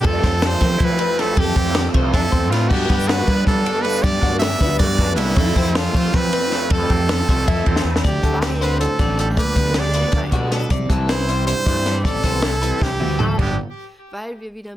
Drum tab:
CC |--------------|--------------|x-------------|--------------|
RD |x-x-x-x-x-x-x-|x-x-x-x-x-x-x-|--x-x-x-x-x-x-|x-x-x-x-x-x-x-|
HH |--------------|--------------|--------------|--------------|
SD |--o-o-o-----o-|----o---o---o-|----o---o-----|--o-o-o-------|
T2 |--------------|--------------|--------------|--------------|
FT |--------------|--------------|--------------|--------------|
BD |o-o---o-o-----|o-o---o-o-o---|o-o---o-o-----|o-o---o-o-o---|

CC |--------------|--------------|--------------|--------------|
RD |x-x-x-x-x-x-x-|x-x-x-x-x-x---|--------------|--------------|
HH |--------------|--------------|x-x-x-x-x-x-x-|x-x-x-x-x-x-x-|
SD |----o-------o-|----o------o-o|----o---------|----o-------o-|
T2 |--------------|--------------|--------------|--------------|
FT |--------------|--------------|--------------|--------------|
BD |o-o---o-o-----|o-o---o-o-o---|o-o-------o---|o-o-----o-o---|

CC |--------------|--------------|x-------------|
RD |--------------|--------------|--------------|
HH |x-x-x-x-x-x-x-|x-x-x-x-------|--------------|
SD |----o-------o-|--o-o---o-----|--------------|
T2 |--------------|----------o---|--------------|
FT |--------------|------------o-|o-------------|
BD |o-o-------o---|o-o-----o-----|o-------------|